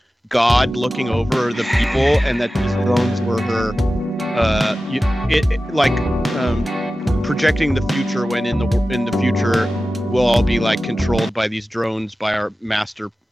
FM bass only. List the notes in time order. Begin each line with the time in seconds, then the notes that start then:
0.50 G1
1.13 G1
1.95 D2
2.55 G2
3.59 D1
3.79 E1
4.41 E1
5.24 B1
5.84 B1
6.06 D1
6.47 E1
7.07 G1
7.70 G1
8.52 D2
9.13 G2
10.17 D1
10.36 E1
10.99 E1